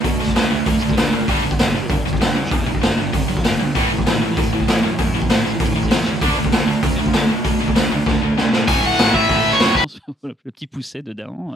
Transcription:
<<
  \new Staff \with { instrumentName = "Overdriven electric guitar" } { \time 4/4 \key a \major \tempo 4 = 194 r1 | r1 | r1 | r1 |
r1 | r1 | r1 | gis''8 fis''4 e''4~ e''16 cis''8. b'8 | }
  \new Staff \with { instrumentName = "Distorted electric guitar" } { \clef bass \time 4/4 \key a \major <d a>8 <d a>8 <d a>8 <d a>8 <d a>8 <d a>8 <d a>8 <d a>8 | <g, d g>8 <g, d>8 <g, d>8 <g, d>8 <g, d>8 <g, d>8 <g, d>8 <g, d>8 | <g, d>8 <g, d>8 <g, d>8 <g, d>8 <g, d>8 <g, d>8 <g, d>8 <g, d>8 | <a, e a>8 <a, e>8 <a, e>8 <a, e>8 <a, e>8 <a, e>8 <a, e>8 <a, e>8 |
<a, e>8 <a, e>8 <a, e>8 <a, e>8 <a, e>8 <a, e>8 <a, e>8 <a, e>8 | <d a d'>8 <d a>8 <d a>8 <d a>8 <d a>8 <d a>8 <d a>8 <d a>8 | <d a>8 <d a>8 <d a>8 <d a>8 <d a>8 <d a>8 <d a>8 <d a>8 | <a, e a>4. <a, e a>2~ <a, e a>8 | }
  \new Staff \with { instrumentName = "Distorted electric guitar" } { \clef bass \time 4/4 \key a \major <d a>8 <d a>8 <d a>8 <d a>8 <d a>8 <d a>8 <d a>8 <d a>8 | <g, d g>8 <g, d>8 <g, d>8 <g, d>8 <g, d>8 <g, d>8 <g, d>8 <g, d>8 | <g, d>8 <g, d>8 <g, d>8 <g, d>8 <g, d>8 <g, d>8 <g, d>8 <g, d>8 | <a, e a>8 <a, e>8 <a, e>8 <a, e>8 <a, e>8 <a, e>8 <a, e>8 <a, e>8 |
<a, e>8 <a, e>8 <a, e>8 <a, e>8 <a, e>8 <a, e>8 <a, e>8 <a, e>8 | <d a d'>8 <d a>8 <d a>8 <d a>8 <d a>8 <d a>8 <d a>8 <d a>8 | <d a>8 <d a>8 <d a>8 <d a>8 <d a>8 <d a>8 <d a>8 <d a>8 | <a, e a>4. <a, e a>4. <a, e a>4 | }
  \new Staff \with { instrumentName = "Picked electric bass" } { \clef bass \time 4/4 \key a \major b,4 d,8 d,8 d,8 d,8 d,8 fis,,8 | g,,8 g,,8 g,,4 g,,4 g,8 e,8 | e,4 g,,8 g,,8 g,,8 g,,8 g,,8 d,8 | a,,8 a,,8 a,,4 a,,4 a,8 fis,8 |
fis,4 a,,8 a,,8 a,,8 a,,8 a,,8 e,8 | d,8 d,8 d,4 d,4 d8 b,8 | b,4 d,8 d,8 d,8 d,8 d,8 a,8 | a,,8 a,,8 a,,8 a,,8 a,,8 a,,8 fis,8 fis,,8 | }
  \new DrumStaff \with { instrumentName = "Drums" } \drummode { \time 4/4 <hho bd>8. bd16 <hho sn>4 <hho bd>8. bd16 <hho sn>4 | <hho bd>8. bd16 <hho sn>4 <hho bd>8. bd16 <hho sn>4 | <hho bd>8. bd16 <hho sn>4 <hho bd>8. bd16 <hho sn>4 | <hho bd>8. bd16 <hho sn>4 <hho bd>8. bd16 <hho sn>4 |
<hho bd>8. bd16 <hho sn>4 <hho bd>8. bd16 <hho sn>4 | <hho bd>8. bd16 <hho sn>4 <hho bd>8. bd16 <hho sn>4 | <hho bd>8. bd16 <hho sn>4 <bd sn>4 sn8 sn8 | <hho bd>4 <hho sn>8 bd8 <hho bd>4 <hho sn>8 bd8 | }
>>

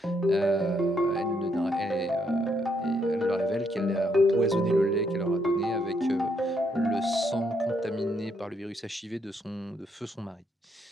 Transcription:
<<
  \new Staff \with { instrumentName = "Balafon" } { \time 12/8 \key c \mixolydian \tempo 4. = 107 << { r8 g'8 d''4 f'4 g''4. g''4 e''8~ | e''8 c''8 g''4 bes'4 d''4. d''4 bes'8~ | bes'8 g'4. f'4 g''4. g''4 e''8~ | e''8 r1 r4. | } \\ { r1. | r1. | r1. | r16 f''16 g''16 f''16 e''16 d''16 e''16 f''16 e''16 d''16 c''16 bes'16 a'16 g'16 a'16 bes'16 a'16 g'16 f'16 g'16 a'16 g'16 f'16 e'16 | } >> }
  \new Staff \with { instrumentName = "Balafon" } { \time 12/8 \key c \mixolydian f4 r8 f4 f'8 r4 c'4 c''4 | bes4 r8 bes4 bes'8 r4 g4 g'4 | f4 r8 f4 f'8 r4 c'4 c''4 | bes4 r8 bes4 bes'8 r4 g4 g'4 | }
>>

